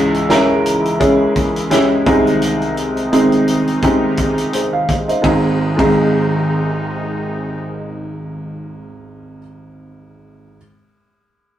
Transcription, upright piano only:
0.00 2.02 C#2 medium
0.00 2.02 G#2 medium
0.00 0.18 G#3 loud
0.00 0.18 C#4 medium
0.00 0.18 E4 medium
0.00 0.18 G#4 loud
0.30 0.89 G#3 medium
0.30 0.89 C#4 medium
0.30 0.89 E4 medium
0.30 0.89 A#4 medium
1.00 1.59 G#3 medium
1.00 1.59 C#4 medium
1.00 1.59 E4 medium
1.00 1.59 G#4 medium
1.70 2.05 G#3 medium
1.70 2.06 C#4 medium
1.70 2.06 E4 medium
1.70 2.06 G4 medium
2.06 4.85 C2 medium
2.06 4.85 C3 medium
2.06 2.94 G#3 medium
2.06 2.94 C4 medium
2.06 2.94 D#4 medium
2.06 2.94 G#4 medium
3.12 3.71 G#3 medium
3.12 3.71 C4 medium
3.12 3.71 D#4 medium
3.12 3.71 G#4 medium
3.83 4.42 G#3 medium
3.83 4.42 C4 medium
3.83 4.42 D#4 medium
3.83 4.42 G4 medium
4.53 4.72 G#4 soft
4.53 4.72 C5 soft
4.73 5.06 F5 soft
5.08 5.42 C5 soft
5.08 5.42 D#5 soft
5.22 5.45 G#1 medium
5.22 5.44 G#3 medium
5.22 5.45 C4 medium
5.22 5.45 D#4 medium
5.22 5.46 G#4 medium
5.77 9.40 G#1 medium
5.77 9.38 G#3 medium
5.77 9.39 C4 medium
5.77 9.40 D#4 medium
5.81 9.42 G#4 medium

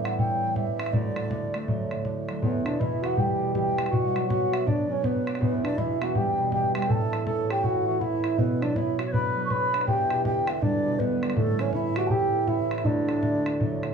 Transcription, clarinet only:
2.42 2.66 B3 medium
2.65 2.81 D4 medium
2.79 3.04 E4 medium
3.02 3.18 F#4 medium
3.16 3.52 G4 medium
3.53 3.88 G4 medium
3.91 4.26 F#4 medium
4.28 4.68 F#4 medium
4.66 4.88 D4 medium
4.89 5.02 C#4 medium
5.04 5.38 B3 medium
5.40 5.65 B3 medium
5.63 5.79 D4 medium
5.77 6.01 E4 medium
6.01 6.17 F#4 medium
6.15 6.52 G4 medium
6.52 6.74 G4 medium
6.75 6.83 G4 medium
6.83 6.89 G4 medium
6.88 7.25 A4 medium
7.26 7.52 A4 medium
7.50 7.65 G4 medium
7.63 7.86 F#4 medium
7.87 8.01 F#4 medium
8.00 8.40 E4 medium
8.38 8.63 B3 medium
8.61 8.77 D4 medium
8.75 8.98 E4 medium
9.07 9.14 C#5 medium
9.12 9.49 B4 loud
9.50 9.89 B4 medium
9.87 10.00 G4 medium
10.00 10.11 G4 medium
10.12 10.23 G4 medium
10.24 10.46 G4 medium
10.62 11.01 D4 medium
10.99 11.38 B3 medium
11.37 11.61 A3 medium
11.59 11.76 C#4 medium
11.75 11.99 E4 medium
11.97 12.10 F#4 medium
12.11 12.50 G4 medium
12.48 12.86 E4 medium
12.84 13.94 D4 medium

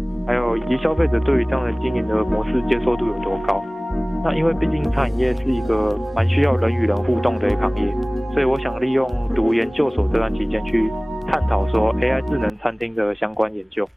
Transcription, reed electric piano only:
0.00 1.25 F#3 medium
0.00 1.27 A#3 medium
0.00 1.29 D#4 medium
1.30 1.92 F#3 medium
1.30 1.92 A#3 medium
1.30 1.93 D#4 medium
1.94 2.23 F#3 medium
1.94 2.25 A#3 medium
1.94 2.26 D#4 medium
2.24 3.86 F#3 medium
2.24 3.88 A#3 medium
2.32 3.90 D#4 loud
3.89 4.52 F#3 medium
3.89 4.53 A#3 medium
3.89 4.54 D#4 medium
4.54 4.84 F#3 medium
4.54 4.84 A#3 medium
4.58 4.86 D#4 loud
4.85 6.47 A#3 medium
4.85 6.49 C4 medium
4.93 6.50 F#4 medium
6.51 7.13 A#3 medium
6.51 7.14 C4 medium
6.51 7.15 F#4 medium
7.16 7.46 A#3 medium
7.16 7.46 C4 medium
7.16 7.47 F#4 loud
7.47 9.08 A#3 medium
7.47 9.10 C4 medium
7.54 9.11 F#4 medium
9.30 9.39 A#3 medium
9.30 9.40 C4 medium
9.30 9.41 G#4 loud
10.06 11.68 F#3 medium
10.06 11.70 A#3 medium
10.13 11.71 D#4 medium
11.72 12.35 F#3 medium
11.72 12.35 A#3 medium
11.72 12.36 D#4 medium
12.37 12.50 F#3 medium
12.37 12.50 A#3 medium
12.37 12.50 D#4 medium

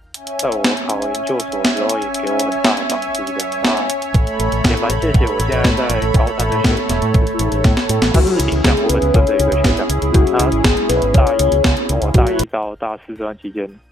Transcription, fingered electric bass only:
4.14 4.23 A1 loud
4.39 4.48 A1 medium
4.52 4.61 A1 medium
4.64 4.73 A1 loud
4.90 4.99 A1 medium
5.02 5.11 A1 medium
5.14 5.23 A1 loud
5.39 5.48 A1 medium
5.52 5.61 A1 medium
5.64 5.73 A2 loud
5.89 5.98 A1 medium
6.02 6.11 A1 medium
6.14 6.23 A1 loud
6.39 6.48 A1 medium
6.52 6.61 A2 medium
6.64 6.73 A2 loud
6.89 6.98 E1 medium
7.02 7.11 A2 medium
7.14 7.23 A1 loud
7.39 7.48 A1 medium
7.52 7.61 A1 medium
7.64 7.73 A2 loud
7.89 7.98 A2 medium
8.02 8.11 A1 medium
8.14 8.23 C#2 loud
8.39 8.48 C#2 medium
8.52 8.61 C#2 medium
8.64 8.73 C#2 loud
8.90 8.99 C#2 medium
9.02 9.11 C#2 medium
9.14 9.23 C#2 loud
9.39 9.48 C#2 medium
9.52 9.61 C#2 medium
9.64 9.73 G#1 medium
9.89 9.99 C#2 medium
10.02 10.11 C#2 medium
10.14 10.23 C#2 loud
10.39 10.48 C#2 medium
10.52 10.61 G#1 medium
10.64 10.73 G#1 loud
10.89 10.98 B1 medium
11.02 11.11 G#1 medium
11.14 11.23 C#2 loud
11.40 11.49 C#2 medium
11.52 11.61 C#2 medium
11.64 11.73 C#2 medium
11.90 11.99 C#2 medium
12.02 12.11 C#2 medium
12.14 12.23 A1 loud
12.39 12.44 A1 medium

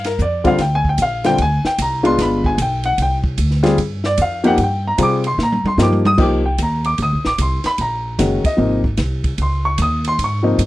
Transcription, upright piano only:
0.06 0.19 A#4 medium
0.22 0.45 D5 medium
0.44 0.57 D3 medium
0.44 0.57 G3 medium
0.44 0.57 C4 medium
0.44 0.58 F4 medium
0.44 0.60 F5 medium
0.61 0.73 G5 medium
0.75 0.86 G#5 loud
0.89 1.00 G5 medium
1.02 1.25 F5 medium
1.24 1.37 D3 medium
1.24 1.37 G3 medium
1.24 1.37 C4 medium
1.24 1.37 F4 medium
1.24 1.39 G5 loud
1.42 1.65 G#5 loud
1.66 1.79 G5 medium
1.82 2.05 A#5 medium
2.03 2.55 G#3 medium
2.03 2.55 B3 medium
2.03 2.55 D4 medium
2.03 2.55 F4 medium
2.03 2.19 C6 loud
2.22 2.45 B5 medium
2.46 2.59 G#5 medium
2.62 2.85 G5 medium
2.86 2.98 F#5 loud
3.02 3.16 G5 medium
3.63 3.76 G3 medium
3.63 3.76 C4 medium
3.63 3.76 F4 medium
3.63 3.76 G#4 medium
4.06 4.18 D5 medium
4.22 4.45 F5 medium
4.44 4.56 F3 medium
4.44 4.56 A#3 medium
4.44 4.57 D#4 medium
4.44 4.57 G4 medium
4.44 4.58 F#5 loud
4.59 4.61 F#5 medium
4.63 4.86 G5 medium
4.88 4.99 A#5 medium
4.98 5.21 G3 medium
4.98 5.21 C4 medium
4.98 5.21 F4 medium
4.98 5.21 G#4 medium
5.03 5.25 D6 loud
5.27 5.39 C6 loud
5.43 5.66 A#5 medium
5.67 5.79 C6 medium
5.78 6.01 F3 medium
5.78 6.02 A#3 medium
5.78 6.02 D#4 medium
5.78 6.02 G4 medium
5.83 6.05 D6 medium
6.06 6.19 D#6 loud
6.18 6.41 F3 medium
6.18 6.41 A#3 medium
6.18 6.41 D#4 medium
6.18 6.42 G4 medium
6.22 6.45 D6 medium
6.46 6.58 G5 medium
6.63 6.85 A#5 medium
6.86 6.98 D6 medium
7.02 7.25 D#6 loud
7.27 7.39 D6 medium
7.42 7.65 C6 medium
7.66 7.79 B5 loud
7.81 8.41 A#5 medium
8.19 8.42 D#3 medium
8.19 8.42 G#3 medium
8.19 8.42 C#4 medium
8.19 8.42 F#4 medium
8.46 8.82 D#5 medium
8.57 8.81 C3 medium
8.57 8.81 F3 medium
8.57 8.81 A#3 medium
8.57 8.81 D#4 medium
9.42 9.65 C6 medium
9.65 9.78 C#6 medium
9.82 10.05 D#6 loud
10.08 10.19 C6 loud
10.24 10.67 C#6 medium
10.43 10.67 C3 medium
10.43 10.67 F3 medium
10.43 10.67 A#3 medium
10.43 10.67 D#4 medium

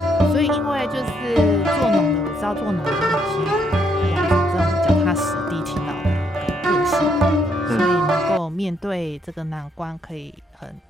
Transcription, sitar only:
0.00 0.21 E4 medium
0.20 1.05 D4 medium
0.79 1.07 D5 soft
1.08 1.36 D5 soft
1.36 1.67 D4 medium
1.65 1.96 E4 loud
1.93 2.50 D4 medium
2.25 2.53 D5 soft
2.56 2.83 D5 soft
2.86 2.91 A4 loud
2.91 2.98 G4 medium
3.01 3.08 A4 loud
3.09 3.15 A4 medium
3.17 3.45 G4 medium
3.46 3.73 A4 medium
3.73 4.16 G4 medium
4.03 4.30 D5 soft
4.16 4.22 F4 medium
4.23 4.28 E4 medium
4.28 4.58 F4 medium
4.58 4.89 E4 medium
4.88 5.72 D4 medium
5.18 5.45 D5 soft
5.76 6.03 D5 soft
6.06 6.33 D5 soft
6.36 6.62 D5 soft
6.64 6.92 F4 loud
6.92 6.99 E4 medium
7.00 7.06 D4 medium
7.06 7.22 E4 medium
7.23 7.49 D4 medium
7.52 7.78 D5 soft
7.79 8.09 F4 loud
8.09 8.37 E4 medium

